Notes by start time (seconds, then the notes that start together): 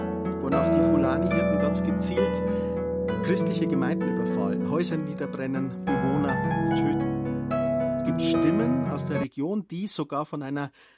Already playing: E2 E3 F#3 A3 C#4 F#5 A5
0.25 F#3
0.52 E2 E5
0.79 B2
1.03 F#3
1.30 G#3 D5
1.59 D4
1.89 G#3
2.16 D4 B4
2.47 G#3
2.76 F#3
3.08 A2 B4
3.40 E3
3.72 F#3
4.00 B3 A4
4.30 C#4
4.60 B3
4.91 C#4
5.22 B3
5.55 F#3
5.87 C#2 G#5
6.15 G#2
6.28 A5
6.43 E3
6.51 G#5
6.71 B3 F#5
7.00 C#4
7.25 B3
7.51 C#4 E5
7.80 B3
8.06 E3
8.34 F#2 D#5
8.59 C#3
8.85 F#3
9.15 A3 C#5